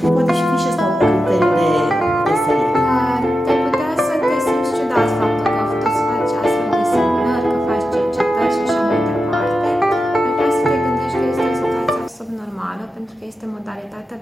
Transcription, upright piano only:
0.00 0.03 E3 medium
0.00 0.24 E3 soft
0.00 0.03 G#3 medium
0.00 0.25 G#3 soft
0.00 0.04 B3 medium
0.00 0.25 B3 medium
1.01 2.70 D2 medium
1.01 2.70 A2 medium
1.01 1.22 D4 loud
1.01 1.23 F4 medium
1.01 1.24 A4 loud
1.24 1.47 D4 medium
1.24 1.48 F4 medium
1.24 1.48 B4 loud
1.50 1.73 D4 medium
1.50 1.73 F4 medium
1.50 1.74 B4 medium
1.75 1.97 D4 medium
1.75 1.98 F4 medium
1.75 1.98 A4 medium
2.00 2.22 D4 medium
2.00 2.23 F4 medium
2.00 2.23 A4 medium
2.25 2.47 D4 medium
2.25 2.47 F4 medium
2.25 2.48 A4 medium
2.48 2.71 D4 loud
2.48 2.72 F4 loud
2.48 2.72 A4 loud
2.73 4.68 F2 medium
2.73 4.68 C3 medium
2.73 3.19 C4 medium
2.73 3.19 F4 medium
2.73 3.20 A4 medium
3.22 3.45 C4 medium
3.22 3.46 F4 medium
3.22 3.46 A4 medium
3.47 3.70 C4 loud
3.47 3.71 F4 loud
3.47 3.71 A4 loud
3.72 3.95 C4 medium
3.72 3.96 F4 medium
3.72 3.96 A4 medium
3.96 4.19 C4 medium
3.96 4.20 F4 medium
3.96 4.20 C5 medium
4.21 4.44 C4 medium
4.21 4.44 F4 medium
4.21 4.45 A4 medium
4.46 4.69 C4 loud
4.46 4.69 F4 loud
4.46 4.70 A4 loud
4.71 4.94 C4 medium
4.71 4.94 F4 medium
4.71 4.95 A4 medium
4.96 6.90 D2 medium
4.96 6.90 A2 medium
4.96 5.19 D4 loud
4.96 5.19 F4 loud
4.96 5.19 A4 loud
5.20 5.43 D4 loud
5.20 5.44 F4 loud
5.20 5.44 A4 loud
5.46 5.68 D4 loud
5.46 5.69 F4 medium
5.46 5.69 A4 loud
5.70 5.93 D4 medium
5.70 5.93 F4 medium
5.70 5.94 A4 medium
5.95 6.17 D4 medium
5.95 6.18 F4 medium
5.95 6.18 A4 medium
6.19 6.42 D4 medium
6.19 6.42 F4 medium
6.19 6.43 B4 medium
6.44 6.67 D4 loud
6.44 6.67 F4 loud
6.44 6.67 A4 loud
6.68 6.91 D4 medium
6.68 6.92 F4 medium
6.68 6.92 A4 medium
6.92 8.87 E2 medium
6.92 8.87 B2 medium
6.92 7.15 B3 loud
6.92 7.16 E4 loud
6.92 7.16 G#4 loud
7.16 7.40 B3 medium
7.16 7.41 E4 medium
7.16 7.41 G#4 loud
7.42 7.65 B3 medium
7.42 7.66 E4 medium
7.42 7.66 G#4 loud
7.67 7.90 B3 medium
7.67 7.91 E4 medium
7.67 7.91 G#4 loud
7.92 8.14 B3 medium
7.92 8.15 E4 medium
7.92 8.15 B4 loud
8.16 8.39 B3 medium
8.16 8.40 E4 medium
8.16 8.40 B4 medium
8.41 8.64 B3 loud
8.41 8.64 E4 loud
8.41 8.65 B4 loud
8.65 8.89 B3 medium
8.65 8.89 E4 medium
8.65 8.90 G#4 medium
8.90 10.61 D2 medium
8.90 10.61 A2 medium
8.90 9.13 D4 loud
8.90 9.14 F4 medium
8.90 9.14 A4 loud
9.15 9.38 D4 medium
9.15 9.39 F4 medium
9.15 9.39 A4 medium
9.40 9.62 D4 medium
9.40 9.63 F4 medium
9.40 9.64 B4 medium
9.64 9.87 D4 medium
9.64 9.88 F4 medium
9.64 9.88 A4 medium
9.89 10.12 D4 medium
9.89 10.13 F4 medium
9.89 10.13 A4 medium
10.14 10.37 D4 medium
10.14 10.38 F4 medium
10.14 10.38 A4 medium
10.39 10.62 D4 loud
10.39 10.62 F4 loud
10.39 10.63 A4 loud
10.63 12.08 F2 medium
10.63 12.08 C3 medium
10.63 11.09 C4 medium
10.63 11.10 F4 medium
10.63 11.10 A4 medium
11.13 11.36 C4 loud
11.13 11.37 F4 medium
11.13 11.37 G4 loud
11.37 11.61 C4 loud
11.37 11.61 F4 loud
11.37 11.62 A4 loud
11.62 11.86 C4 medium
11.62 11.86 F4 medium
11.62 11.87 A4 loud
11.88 12.08 C4 medium
11.88 12.08 F4 medium
11.88 12.08 A4 medium

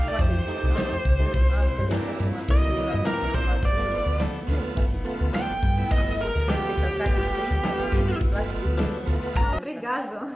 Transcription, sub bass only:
0.19 0.41 F2 loud
0.63 0.73 C2 loud
0.92 0.98 F2 soft
1.06 1.27 C#2 medium
1.34 1.67 C2 loud
1.79 2.00 G2 medium
2.20 2.31 G2 loud
2.49 2.70 C2 medium
2.94 3.03 G2 medium
3.22 3.28 C2 soft
3.34 3.56 A1 loud
3.63 3.96 G1 loud
4.06 4.28 D2 medium
4.48 4.60 D2 medium
4.77 4.99 G1 loud
5.20 5.31 D2 medium
5.50 5.56 G1 soft
5.63 5.85 G2 medium
5.92 6.25 G1 loud
6.35 6.57 D2 medium
6.77 6.89 D2 medium
7.06 7.28 G1 loud
7.50 7.60 D2 loud
7.79 7.85 G1 soft
7.93 8.14 G2 loud
8.21 8.55 G1 loud
8.65 8.87 D2 medium
9.07 9.19 D2 medium
9.35 9.57 G1 loud

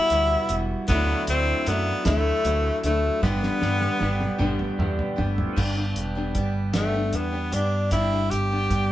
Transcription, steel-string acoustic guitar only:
0.00 0.50 E2 medium
0.00 0.50 B2 medium
0.00 0.50 E3 medium
0.00 0.49 G3 medium
0.00 0.49 B3 medium
0.00 0.48 F#4 medium
0.49 0.89 E3 soft
0.49 0.89 G3 soft
0.49 0.89 B3 medium
0.49 0.88 F#4 medium
0.88 1.67 D3 medium
0.88 1.64 F#3 medium
0.88 1.65 A3 medium
0.88 1.67 D4 medium
0.88 1.68 E4 medium
1.65 2.05 F#3 medium
1.65 2.04 A3 medium
1.65 2.04 D4 medium
1.65 2.03 E4 medium
2.04 2.84 D3 medium
2.04 2.84 F#3 medium
2.04 2.84 A3 medium
2.04 2.85 D4 medium
2.04 2.82 E4 medium
2.83 3.23 A3 soft
2.83 3.23 D4 soft
2.83 3.23 E4 medium
3.22 4.00 G2 medium
3.22 4.01 D3 medium
3.22 3.98 G3 medium
3.22 3.99 B3 medium
3.22 4.00 D4 medium
3.22 4.01 G4 medium
3.99 4.38 G3 medium
3.99 4.38 B3 medium
3.99 4.38 D4 medium
3.99 4.37 G4 medium
4.38 5.19 G2 medium
4.38 5.18 D3 medium
4.38 5.18 G3 medium
4.38 5.17 B3 medium
4.38 5.16 D4 medium
4.38 5.15 G4 medium
5.16 5.56 G3 medium
5.16 5.56 B3 medium
5.16 5.57 D4 medium
5.16 5.56 G4 medium
5.56 5.76 G2 medium
5.56 5.76 D3 medium
5.56 5.77 G3 medium
5.56 5.76 B3 medium
5.56 5.75 D4 medium
5.56 5.74 G4 loud
5.75 6.17 G3 soft
5.75 6.16 B3 soft
5.75 6.15 D4 medium
5.75 6.14 G4 medium
6.15 6.33 G3 soft
6.15 6.35 B3 medium
6.15 6.36 D4 medium
6.15 6.35 G4 medium
6.35 6.72 G3 medium
6.35 6.73 B3 medium
6.35 6.73 D4 medium
6.35 6.74 G4 medium
6.73 6.93 G2 medium
6.73 6.93 D3 medium
6.73 6.93 G3 medium
6.73 6.94 B3 medium
6.73 6.93 D4 medium
6.73 6.92 G4 medium
6.93 7.34 G3 soft
6.93 7.33 B3 soft
6.93 7.32 D4 medium
6.93 7.30 G4 medium
7.32 7.50 G3 soft
7.32 7.52 B3 soft
7.32 7.52 D4 medium
7.32 7.52 G4 medium
7.51 7.91 G3 soft
7.51 7.91 B3 medium
7.51 7.91 D4 medium
7.51 7.92 G4 medium
7.91 8.11 G2 medium
7.91 8.11 D3 medium
7.91 8.11 G3 medium
7.91 8.12 B3 medium
7.91 8.11 D4 medium
7.91 8.11 G4 medium
8.12 8.52 G3 soft
8.12 8.51 B3 soft
8.12 8.50 D4 soft
8.12 8.49 G4 medium
8.50 8.68 G3 soft
8.50 8.70 B3 soft
8.50 8.71 D4 soft
8.50 8.70 G4 medium
8.70 8.91 G3 medium
8.70 8.91 B3 medium
8.70 8.91 D4 medium
8.70 8.91 G4 medium

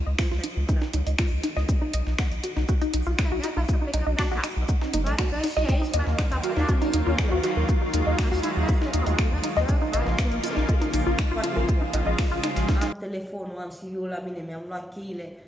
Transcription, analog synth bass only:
0.07 0.14 C#2 medium
0.32 0.39 C#2 medium
0.57 0.64 C#2 medium
0.94 1.02 C#2 medium
1.07 1.14 C#2 medium
1.32 1.39 C#2 medium
1.57 1.64 C#2 medium
1.94 2.02 B1 medium
2.07 2.14 B1 medium
2.32 2.39 B1 medium
2.56 2.64 B1 medium
2.94 3.02 B1 medium
3.07 3.14 B1 medium
3.32 3.39 B1 medium
3.57 3.64 B1 medium
3.94 4.02 B1 medium
4.07 4.14 B1 medium
4.31 4.39 B1 medium
4.56 4.64 B1 medium
4.94 5.08 F#1 medium
5.07 5.14 B1 medium
5.32 5.39 B1 medium
5.57 5.64 B1 medium
5.94 6.02 D#2 medium
6.07 6.14 D#2 medium
6.32 6.39 D#2 medium
6.57 6.64 D#2 medium
6.94 7.02 D#2 medium
7.07 7.14 D#2 medium
7.32 7.39 D#2 medium
7.57 7.64 D#2 medium
7.94 8.02 D#2 medium
8.07 8.14 D#2 medium
8.32 8.39 D#2 medium
8.57 8.64 D#2 medium
8.94 9.02 D#2 medium
9.07 9.14 D#2 medium
9.32 9.39 D#2 medium
9.57 9.64 D#2 medium
9.94 10.02 A#1 loud
10.07 10.14 A#1 medium
10.31 10.39 A#1 medium
10.57 10.64 A#1 medium
10.94 11.02 A#1 medium
11.07 11.14 A#1 medium
11.32 11.39 A#1 medium
11.56 11.64 A#1 medium
11.94 12.02 A#1 loud
12.06 12.14 A#1 medium
12.31 12.39 A#1 medium
12.56 12.64 A#1 medium

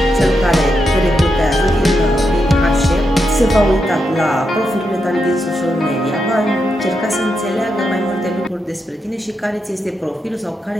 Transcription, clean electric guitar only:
0.00 0.53 C4 medium
0.53 0.85 D#4 medium
0.86 1.18 D#4 medium
1.19 1.52 D#4 medium
1.52 1.85 G5 medium
1.85 2.51 G#4 medium
2.51 3.17 C#4 medium
3.17 3.49 D#4 medium
3.50 3.82 D#4 medium
3.83 4.15 C4 medium
4.16 4.49 D#4 medium
4.49 5.15 F4 medium
5.15 5.80 C4 medium
5.81 6.13 D#4 medium
6.14 6.46 D#4 medium
6.47 6.79 C4 medium
6.80 7.13 D#4 medium
7.13 7.79 F4 medium
7.79 8.44 C4 medium

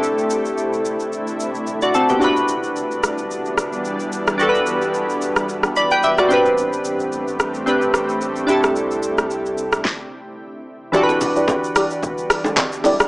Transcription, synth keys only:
0.00 1.89 C3 medium
0.00 1.36 D4 medium
0.00 1.37 E4 medium
0.00 1.37 G4 medium
0.00 1.38 A4 medium
1.82 1.94 F#4 medium
1.82 1.94 D5 medium
1.94 2.09 C4 medium
1.94 2.09 A4 medium
2.10 2.36 B3 medium
2.10 2.21 G4 medium
2.19 4.35 D4 medium
2.19 4.35 F#4 medium
2.19 4.36 G4 medium
2.24 4.37 B4 medium
4.38 5.46 D4 medium
4.38 5.46 F#4 medium
4.38 5.47 G4 medium
4.42 4.48 A4 medium
4.49 5.51 B4 medium
5.76 5.91 D5 medium
5.76 5.90 B5 medium
5.91 6.03 B4 medium
5.91 6.03 G5 medium
6.04 6.18 G4 medium
6.04 6.18 E5 medium
6.19 6.45 F#4 medium
6.19 6.44 D5 medium
6.29 7.63 C4 medium
6.29 7.64 D4 medium
6.29 7.65 G4 medium
6.33 7.66 B4 medium
7.66 8.48 C4 medium
7.66 8.46 D4 soft
7.66 8.49 G4 soft
7.66 8.49 B4 medium
8.47 9.81 D4 medium
8.47 9.82 E4 medium
8.47 9.83 G4 medium
8.51 9.84 A4 medium
10.92 13.07 E3 medium
10.92 13.07 D4 medium
10.92 13.07 F#4 medium
10.92 13.07 G4 medium
10.97 11.03 A4 medium
11.03 13.07 B4 medium

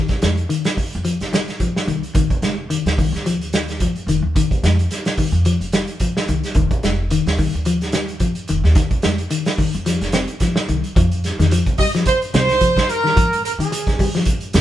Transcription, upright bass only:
0.09 muted upright bass stroke soft
0.23 0.45 F2 medium
0.77 muted upright bass stroke soft
0.95 1.16 F2 medium
1.21 1.42 F1 medium
1.87 2.00 C2 medium
2.14 2.27 F1 medium
2.42 2.76 F1 medium
2.86 2.95 D#2 medium
2.98 3.10 C2 medium
3.12 3.86 D#2 medium
4.07 4.19 F1 medium
4.22 4.32 D#2 medium
4.51 muted upright bass stroke soft
4.63 4.85 F2 medium
5.18 muted upright bass stroke soft
5.32 5.54 F2 medium
5.60 5.82 F1 medium
6.28 6.40 C2 medium
6.55 6.67 F1 medium
6.84 7.17 F1 medium
7.26 7.36 D#2 medium
7.38 7.50 C2 medium
7.55 8.28 D#2 medium
8.50 8.61 F1 medium
8.64 8.73 D#2 medium
8.91 muted upright bass stroke soft
9.05 9.26 F2 medium
9.58 muted upright bass stroke soft
9.75 9.96 F2 medium
10.01 10.23 F1 medium
10.69 10.81 C2 medium
10.96 11.30 F2 medium
11.39 11.61 F2 medium
12.34 12.56 C2 medium
13.17 13.38 G#2 loud
13.59 14.33 D#3 medium
14.54 14.61 F2 medium

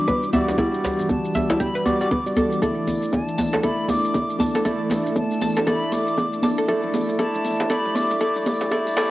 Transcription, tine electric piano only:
0.00 0.31 G3 medium
0.00 0.31 F#4 medium
0.00 0.31 D5 medium
0.33 0.56 G3 medium
0.33 0.56 F#4 medium
0.33 0.56 D5 loud
0.59 1.84 G3 medium
0.59 1.84 F#4 medium
0.59 1.84 D5 medium
1.86 1.97 G3 medium
1.86 1.97 F#4 medium
1.86 1.97 D5 medium
2.01 2.08 G3 medium
2.01 2.08 F#4 medium
2.01 2.08 D5 loud
2.26 2.60 G3 medium
2.26 2.60 F#4 medium
2.26 2.60 D5 medium
2.62 3.62 A3 medium
2.62 3.62 E4 medium
2.62 3.62 D5 medium
3.63 4.64 A3 medium
3.63 4.64 E4 medium
3.63 4.64 D5 medium
4.65 5.66 A3 medium
4.65 5.66 E4 medium
4.65 5.66 D5 medium
5.67 6.67 A3 medium
5.67 6.67 E4 medium
5.67 6.67 D5 medium
6.69 7.18 A3 medium
6.69 7.18 E4 medium
6.69 7.18 D5 medium
7.19 7.69 A3 medium
7.19 7.69 E4 medium
7.19 7.69 D5 medium
7.70 8.20 A3 medium
7.70 8.20 E4 medium
7.70 8.20 D5 loud
8.21 8.70 A3 medium
8.21 8.70 E4 medium
8.21 8.70 D5 loud
8.72 8.96 A3 medium
8.72 8.96 E4 medium
8.72 8.96 D5 loud
8.97 9.10 A3 medium
8.97 9.10 E4 medium
8.97 9.10 D5 loud

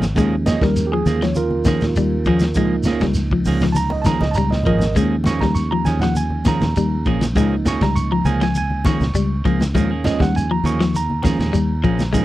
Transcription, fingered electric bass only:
0.00 0.18 G#1 loud
0.16 0.58 D#2 loud
0.61 1.03 D#2 loud
1.06 1.77 D#2 loud
1.82 1.95 D#2 medium
1.98 2.25 D#2 medium
2.26 2.56 D#2 medium
2.56 2.98 C#2 loud
3.01 3.43 C#2 medium
3.47 4.18 C#2 loud
4.22 4.35 C#2 medium
4.37 4.65 C#2 medium
4.66 4.98 G#1 medium
4.96 5.39 D#2 medium
5.42 5.83 D#2 loud
5.87 6.58 D#2 loud
6.62 6.76 D#2 medium
6.77 7.05 D#2 medium
7.06 7.36 A#1 medium
7.36 7.78 C#2 loud
7.81 8.23 C#2 medium
8.25 8.97 C#2 loud
9.00 9.14 C#2 medium
9.14 9.43 C#2 loud
9.45 9.74 C#2 medium
9.74 10.17 D#2 loud
10.20 10.62 D#2 medium
10.64 11.35 D#2 loud
11.39 11.53 D#2 medium
11.54 11.82 D#2 loud
11.84 12.14 A#1 medium
12.14 12.24 C#2 loud

